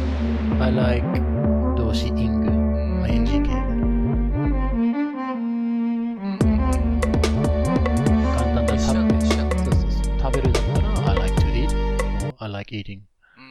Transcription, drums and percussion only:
0, 0, Header, 1, 2, 480
1, 0, Start_track
1, 0, Key_signature, -2, "minor"
1, 0, Tempo, 413793
1, 1674, Time_signature, 4, 2, 24, 8
1, 14274, End_track
2, 0, Start_track
2, 0, Title_t, "Drums"
2, 7433, Note_on_c, 9, 36, 121
2, 7433, Note_on_c, 9, 42, 75
2, 7549, Note_off_c, 9, 36, 0
2, 7549, Note_off_c, 9, 42, 0
2, 7803, Note_on_c, 9, 42, 79
2, 7919, Note_off_c, 9, 42, 0
2, 8148, Note_on_c, 9, 42, 81
2, 8153, Note_on_c, 9, 37, 98
2, 8264, Note_off_c, 9, 42, 0
2, 8269, Note_off_c, 9, 37, 0
2, 8281, Note_on_c, 9, 36, 100
2, 8393, Note_on_c, 9, 42, 88
2, 8394, Note_on_c, 9, 38, 117
2, 8397, Note_off_c, 9, 36, 0
2, 8509, Note_off_c, 9, 42, 0
2, 8510, Note_off_c, 9, 38, 0
2, 8634, Note_on_c, 9, 36, 97
2, 8637, Note_on_c, 9, 42, 71
2, 8750, Note_off_c, 9, 36, 0
2, 8753, Note_off_c, 9, 42, 0
2, 8874, Note_on_c, 9, 42, 77
2, 8990, Note_off_c, 9, 42, 0
2, 9001, Note_on_c, 9, 36, 87
2, 9114, Note_on_c, 9, 37, 96
2, 9117, Note_off_c, 9, 36, 0
2, 9230, Note_off_c, 9, 37, 0
2, 9243, Note_on_c, 9, 42, 83
2, 9354, Note_on_c, 9, 36, 123
2, 9355, Note_off_c, 9, 42, 0
2, 9355, Note_on_c, 9, 42, 75
2, 9470, Note_off_c, 9, 36, 0
2, 9471, Note_off_c, 9, 42, 0
2, 9724, Note_on_c, 9, 42, 78
2, 9840, Note_off_c, 9, 42, 0
2, 10068, Note_on_c, 9, 42, 82
2, 10074, Note_on_c, 9, 37, 95
2, 10184, Note_off_c, 9, 42, 0
2, 10190, Note_off_c, 9, 37, 0
2, 10313, Note_on_c, 9, 42, 84
2, 10429, Note_off_c, 9, 42, 0
2, 10554, Note_on_c, 9, 36, 100
2, 10670, Note_off_c, 9, 36, 0
2, 10679, Note_on_c, 9, 42, 76
2, 10795, Note_off_c, 9, 42, 0
2, 10795, Note_on_c, 9, 38, 113
2, 10911, Note_off_c, 9, 38, 0
2, 11034, Note_on_c, 9, 37, 95
2, 11034, Note_on_c, 9, 42, 63
2, 11115, Note_off_c, 9, 42, 0
2, 11115, Note_on_c, 9, 42, 51
2, 11150, Note_off_c, 9, 37, 0
2, 11194, Note_off_c, 9, 42, 0
2, 11194, Note_on_c, 9, 42, 36
2, 11274, Note_on_c, 9, 36, 123
2, 11275, Note_off_c, 9, 42, 0
2, 11275, Note_on_c, 9, 42, 77
2, 11390, Note_off_c, 9, 36, 0
2, 11391, Note_off_c, 9, 42, 0
2, 11644, Note_on_c, 9, 42, 78
2, 11760, Note_off_c, 9, 42, 0
2, 11989, Note_on_c, 9, 42, 80
2, 11994, Note_on_c, 9, 37, 94
2, 12105, Note_off_c, 9, 42, 0
2, 12110, Note_off_c, 9, 37, 0
2, 12121, Note_on_c, 9, 36, 103
2, 12234, Note_on_c, 9, 38, 112
2, 12234, Note_on_c, 9, 42, 86
2, 12237, Note_off_c, 9, 36, 0
2, 12350, Note_off_c, 9, 38, 0
2, 12350, Note_off_c, 9, 42, 0
2, 12474, Note_on_c, 9, 36, 99
2, 12476, Note_on_c, 9, 42, 71
2, 12590, Note_off_c, 9, 36, 0
2, 12592, Note_off_c, 9, 42, 0
2, 12713, Note_on_c, 9, 42, 74
2, 12829, Note_off_c, 9, 42, 0
2, 12841, Note_on_c, 9, 36, 89
2, 12954, Note_on_c, 9, 37, 98
2, 12957, Note_off_c, 9, 36, 0
2, 13070, Note_off_c, 9, 37, 0
2, 13082, Note_on_c, 9, 42, 77
2, 13194, Note_off_c, 9, 42, 0
2, 13194, Note_on_c, 9, 36, 122
2, 13194, Note_on_c, 9, 42, 75
2, 13310, Note_off_c, 9, 36, 0
2, 13310, Note_off_c, 9, 42, 0
2, 13564, Note_on_c, 9, 42, 78
2, 13680, Note_off_c, 9, 42, 0
2, 13908, Note_on_c, 9, 42, 79
2, 13914, Note_on_c, 9, 37, 94
2, 14024, Note_off_c, 9, 42, 0
2, 14030, Note_off_c, 9, 37, 0
2, 14153, Note_on_c, 9, 42, 86
2, 14269, Note_off_c, 9, 42, 0
2, 14274, End_track
0, 0, End_of_file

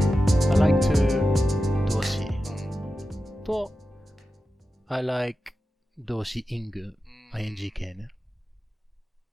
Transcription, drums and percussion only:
0, 0, Header, 1, 3, 480
1, 0, Start_track
1, 0, Tempo, 540541
1, 835, Time_signature, 4, 2, 24, 8
1, 8200, End_track
2, 0, Start_track
2, 0, Title_t, "Udu"
2, 482, Note_on_c, 9, 64, 87
2, 571, Note_off_c, 9, 64, 0
2, 8200, End_track
3, 0, Start_track
3, 0, Title_t, "Drums"
3, 12, Note_on_c, 9, 82, 32
3, 100, Note_off_c, 9, 82, 0
3, 117, Note_on_c, 9, 36, 60
3, 206, Note_off_c, 9, 36, 0
3, 244, Note_on_c, 9, 36, 105
3, 251, Note_on_c, 9, 82, 67
3, 333, Note_off_c, 9, 36, 0
3, 340, Note_off_c, 9, 82, 0
3, 365, Note_on_c, 9, 82, 53
3, 454, Note_off_c, 9, 82, 0
3, 493, Note_on_c, 9, 82, 32
3, 582, Note_off_c, 9, 82, 0
3, 729, Note_on_c, 9, 82, 62
3, 818, Note_off_c, 9, 82, 0
3, 836, Note_on_c, 9, 36, 111
3, 845, Note_on_c, 9, 82, 55
3, 925, Note_off_c, 9, 36, 0
3, 934, Note_off_c, 9, 82, 0
3, 971, Note_on_c, 9, 82, 33
3, 1060, Note_off_c, 9, 82, 0
3, 1203, Note_on_c, 9, 36, 89
3, 1211, Note_on_c, 9, 82, 68
3, 1292, Note_off_c, 9, 36, 0
3, 1300, Note_off_c, 9, 82, 0
3, 1325, Note_on_c, 9, 82, 56
3, 1414, Note_off_c, 9, 82, 0
3, 1452, Note_on_c, 9, 82, 32
3, 1541, Note_off_c, 9, 82, 0
3, 1691, Note_on_c, 9, 82, 63
3, 1780, Note_off_c, 9, 82, 0
3, 1798, Note_on_c, 9, 26, 78
3, 1806, Note_on_c, 9, 82, 55
3, 1887, Note_off_c, 9, 26, 0
3, 1895, Note_off_c, 9, 82, 0
3, 1933, Note_on_c, 9, 82, 31
3, 2022, Note_off_c, 9, 82, 0
3, 2035, Note_on_c, 9, 36, 99
3, 2124, Note_off_c, 9, 36, 0
3, 2173, Note_on_c, 9, 82, 68
3, 2262, Note_off_c, 9, 82, 0
3, 2287, Note_on_c, 9, 82, 52
3, 2376, Note_off_c, 9, 82, 0
3, 2414, Note_on_c, 9, 82, 31
3, 2503, Note_off_c, 9, 82, 0
3, 2654, Note_on_c, 9, 82, 60
3, 2743, Note_off_c, 9, 82, 0
3, 2755, Note_on_c, 9, 36, 102
3, 2767, Note_on_c, 9, 82, 52
3, 2844, Note_off_c, 9, 36, 0
3, 2856, Note_off_c, 9, 82, 0
3, 2892, Note_on_c, 9, 82, 32
3, 2981, Note_off_c, 9, 82, 0
3, 3122, Note_on_c, 9, 36, 87
3, 3130, Note_on_c, 9, 82, 62
3, 3210, Note_off_c, 9, 36, 0
3, 3219, Note_off_c, 9, 82, 0
3, 3243, Note_on_c, 9, 82, 52
3, 3332, Note_off_c, 9, 82, 0
3, 3372, Note_on_c, 9, 82, 29
3, 3461, Note_off_c, 9, 82, 0
3, 3611, Note_on_c, 9, 82, 58
3, 3699, Note_off_c, 9, 82, 0
3, 3715, Note_on_c, 9, 26, 71
3, 3723, Note_on_c, 9, 82, 52
3, 3804, Note_off_c, 9, 26, 0
3, 3811, Note_off_c, 9, 82, 0
3, 3851, Note_on_c, 9, 82, 28
3, 3939, Note_off_c, 9, 82, 0
3, 3955, Note_on_c, 9, 36, 55
3, 4043, Note_off_c, 9, 36, 0
3, 4082, Note_on_c, 9, 36, 93
3, 4088, Note_on_c, 9, 82, 60
3, 4170, Note_off_c, 9, 36, 0
3, 4177, Note_off_c, 9, 82, 0
3, 4200, Note_on_c, 9, 82, 49
3, 4289, Note_off_c, 9, 82, 0
3, 4329, Note_on_c, 9, 82, 30
3, 4418, Note_off_c, 9, 82, 0
3, 4571, Note_on_c, 9, 82, 62
3, 4659, Note_off_c, 9, 82, 0
3, 8200, End_track
0, 0, End_of_file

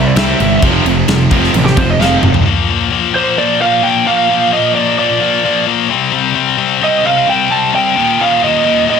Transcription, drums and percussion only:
0, 0, Header, 1, 2, 480
1, 0, Start_track
1, 0, Tempo, 459418
1, 653, Time_signature, 4, 2, 24, 8
1, 9395, End_track
2, 0, Start_track
2, 0, Title_t, "Drums"
2, 170, Note_on_c, 9, 49, 81
2, 178, Note_on_c, 9, 38, 118
2, 274, Note_off_c, 9, 49, 0
2, 283, Note_off_c, 9, 38, 0
2, 418, Note_on_c, 9, 49, 61
2, 522, Note_off_c, 9, 49, 0
2, 653, Note_on_c, 9, 36, 102
2, 657, Note_on_c, 9, 49, 75
2, 757, Note_off_c, 9, 36, 0
2, 762, Note_off_c, 9, 49, 0
2, 897, Note_on_c, 9, 49, 62
2, 1002, Note_off_c, 9, 49, 0
2, 1129, Note_on_c, 9, 49, 74
2, 1137, Note_on_c, 9, 38, 118
2, 1233, Note_off_c, 9, 49, 0
2, 1242, Note_off_c, 9, 38, 0
2, 1368, Note_on_c, 9, 49, 56
2, 1370, Note_on_c, 9, 36, 79
2, 1472, Note_off_c, 9, 49, 0
2, 1475, Note_off_c, 9, 36, 0
2, 1501, Note_on_c, 9, 38, 32
2, 1606, Note_off_c, 9, 38, 0
2, 1609, Note_on_c, 9, 49, 86
2, 1714, Note_off_c, 9, 49, 0
2, 1744, Note_on_c, 9, 38, 32
2, 1848, Note_off_c, 9, 38, 0
2, 1850, Note_on_c, 9, 49, 62
2, 1851, Note_on_c, 9, 36, 86
2, 1955, Note_off_c, 9, 36, 0
2, 1955, Note_off_c, 9, 49, 0
2, 2101, Note_on_c, 9, 38, 66
2, 2205, Note_off_c, 9, 38, 0
2, 2329, Note_on_c, 9, 45, 92
2, 2434, Note_off_c, 9, 45, 0
2, 2448, Note_on_c, 9, 43, 93
2, 2552, Note_off_c, 9, 43, 0
2, 9395, End_track
0, 0, End_of_file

